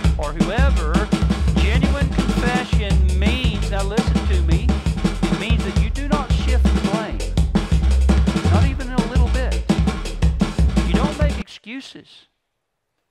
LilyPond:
<<
  \new Staff \with { instrumentName = "Sub bass" } { \clef bass \time 4/4 \key f \phrygian \tempo 4 = 168 ees,,4~ ees,,16 r16 des,16 bes,,4 r4 des,16~ | des,4~ des,16 r16 ces,16 aes,,4 r4 r16 | des,4~ des,16 r16 ces,16 aes,,4 r4 des,16~ | des,4~ des,16 r16 ces,16 f,,4 r4 r16 |
f,,4~ f,,16 r16 ees,,16 c,4 r4 f,,16~ | f,,4~ f,,16 r16 ees,,16 c,4 r8. f,8 | ees,,4~ ees,,16 r16 des,16 bes,,4 r4 ees,,16~ | ees,,4~ ees,,16 r16 des,16 bes,,4 r4 r16 | }
  \new DrumStaff \with { instrumentName = "Drums" } \drummode { \time 4/4 <hh bd>8 hh8 <hh sn>8 <hh bd>16 sn16 hh8 <hh sn>8 <hh sn>16 bd16 <hho sn>8 | <hh bd>16 <hho sn>8 <hh bd>16 <hho sn>8 <hh bd>16 sn16 <hh sn>16 <hh sn>16 <hh sn>16 <hh sn>16 <hh sn>8 <hh bd>8 | <hh bd>8 hh8 <hh sn>8 <hh bd>16 sn16 hh8 hh8 <hh sn>16 bd16 <hh sn>16 sn16 | hh8 <hh bd>8 <hho sn>8 <hh bd>16 sn16 <hh sn>16 hh16 <hh sn>16 sn16 hh16 bd16 <hh sn>16 sn16 |
<hh bd>8 hh8 <hh sn>8 <hh bd>16 sn16 hh8 <hh sn>16 <hh sn>16 <hh sn>16 <hh sn>8. | hh8 <hh bd>8 <hho sn>8 <hh bd>16 sn16 hh16 hh16 <hh sn>16 bd16 <hh sn>16 <hh sn>16 <hh sn>16 <hh sn>16 | <hh bd>8 hh8 <hh sn>8 <hh bd>16 sn16 hh8 hh8 <hh sn>16 bd16 <hh sn>16 sn16 | hh8 <hh bd>8 <hho sn>8 <hh bd>16 sn16 <hh sn>16 hh16 <hh sn>16 sn16 hh16 bd16 <hh sn>8 | }
>>